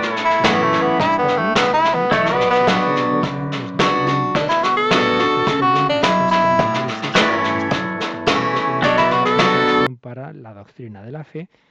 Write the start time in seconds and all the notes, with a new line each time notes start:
Already playing: A2 F#4 B4 D5
0.02 snare
0.10 E4 A4 C#5
0.16 snare
0.25 E4
0.30 snare
0.44 F#2 E3 A3 B3 C#4 E4, kick, snare, hi-hat pedal
0.63 A3
0.72 snare
0.82 B3
1.00 E2 G2 E4, kick, snare
1.18 B3
1.28 muted upright bass stroke, snare
1.37 A3
1.55 C#2 A2 B3, kick, snare, hi-hat pedal
1.74 E4
1.84 snare
1.94 B3
2.11 B1 B2 A3 E4 A4 C#5, kick, snare
2.26 snare
2.32 B3 D5
2.36 F#4 B4, snare
2.50 B3, snare
2.67 A1 F#3 B3 D4 F#4, kick, snare, hi-hat pedal
2.96 snare
3.23 B1 F#2, kick, snare
3.52 muted upright bass stroke, snare
3.79 C#2 F#3 B3 D4 F#4, kick, snare, hi-hat pedal
4.07 D4 F#4, snare
4.35 D2 B2 D4, kick, snare
4.49 E4, snare
4.63 F#4, snare
4.77 A4
4.91 E2 F#3 B3 D4 F#4, kick, snare, hi-hat pedal
5.19 D4 F#4, snare
5.47 D2 C#3, kick, snare
5.62 F#4
5.75 snare
5.89 D4
6.03 F#2 B2 E4, kick, snare, hi-hat pedal
6.31 E4, snare
6.59 A2, kick, snare
6.74 snare
6.87 muted upright bass stroke, snare
7.02 snare
7.14 G2 E3 A3 C#4 E4 F#4 B4 D5, kick, snare, hi-hat pedal
7.37 E4 C#5
7.41 A4, snare
7.71 E2 F#2, kick, snare
8.00 muted upright bass stroke, snare
8.27 E2 E3 A3 C#4 E4, kick, snare, hi-hat pedal
8.55 snare
8.82 B1 B2 D4 F#4 A4 C#5, kick, snare
8.97 E4, snare
9.05 B4 D5
9.11 F#4, snare
9.25 A4, snare
9.38 D2 F#3 B3 D4 F#4, kick, snare, hi-hat pedal
9.67 snare